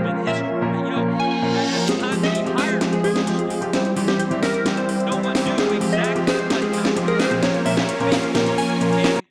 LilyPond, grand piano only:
\new Staff \with { instrumentName = "Grand piano" } { \time 4/4 \key f \minor \tempo 4 = 130 r8 <bes, f bes des' bes'>16 r8 <bes, f bes des' bes'>16 r8 <bes, f bes des' bes'>16 r8. <bes, f bes des' bes'>16 r8 <f bes des' bes'>16 | r8 <f aes c' g'>16 r8 <f aes c' g'>16 r8 <f aes c' g'>16 r8. <f aes c' g'>16 r8 <f aes c' g'>16 | r8 <e g c' g'>16 r8 <e g c' g'>16 r8 <e g c' g'>16 r8. <e g c' g'>16 r8 <e g c' g'>16 | r8 <f aes c' g'>16 r8 <f aes c' g'>16 r8 <f aes c' g'>16 r8. <f aes c' g'>16 r8 <bes, f aes c' g'>16 |
r8 <bes, f bes des' bes'>16 r8 <bes, f bes des' bes'>16 r8 <bes, f bes des' bes'>16 r8. <bes, f bes des' bes'>16 r8 <f bes des' bes'>16 | }